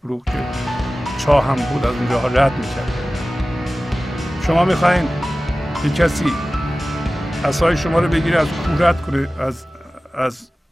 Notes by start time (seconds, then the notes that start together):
0.27 B1 B2 D#3 F#3 B3 D#4 F#4 B4 F#5, kick
0.53 B1, closed hi-hat
0.66 A5, snare
0.79 B1, kick, snare
1.05 B1 B2 D#3 F#3 B3 D#4 F#4 B5, closed hi-hat
1.31 B1, kick
1.57 B1 F#5, closed hi-hat
1.83 B1 D#3 B3 D#4 F#4, kick, snare
2.10 B1 G5, closed hi-hat
2.35 B1 B2 D#3 F#3 B3 D#4 F#4 A5, kick
2.62 B1, closed hi-hat
2.88 F#1, kick, snare
3.14 B1 B2 D#3 F#3 B3 D#4 F#4, closed hi-hat
3.40 B1, kick
3.66 B1, closed hi-hat
3.91 B1 D#3 B3 D#4 F#4, kick, snare
4.18 D#2, closed hi-hat
4.42 D2 D3 F#3 A3 D4 F#4 A4 E5 F#5, kick
4.70 D2, closed hi-hat
4.83 A5, snare
4.96 D2, kick, snare
5.22 D2 D3 F#3 A3 D4 F#4 B5, closed hi-hat
5.49 D2, kick
5.75 D2 C6, closed hi-hat
6.01 D2 A3 D4 F#4, kick, snare
6.15 snare
6.25 D2 D6, closed hi-hat
6.53 D2 D3 F#3 A3 D4 F#4 E6, kick
6.79 D2, closed hi-hat
7.06 A1, kick, snare
7.33 D2 D3 F#3 A3 D4 F#4, closed hi-hat
7.59 D2, kick
7.72 kick
7.87 D2
7.99 mid tom
8.12 D2 A3 D4 F#4, kick, snare
8.38 D2, snare
8.51 snare
8.64 E1 E3 G3 B3 D4 E4 G4 E5 E6, kick, floor tom, open hi-hat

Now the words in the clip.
بلوغ که چاه هم بود از اونجاها رد می‌کرد. شما می‌خواین یه کسی اسای شما رو بگیره از کوه رد کنه از از